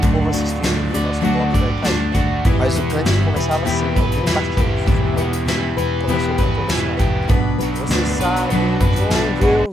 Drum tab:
HH |x-xxx-x-x-x-x-x-|x-xxx-xxx-xxx-x-|x-xxx-x-x-x-x-x-|x-xxx-xxx-xxx-x-|
SD |----o-------o---|----o--o----o---|----o-------o---|----o-------o---|
BD |o---------o---o-|o---------o---o-|o---------o---o-|o---------o---o-|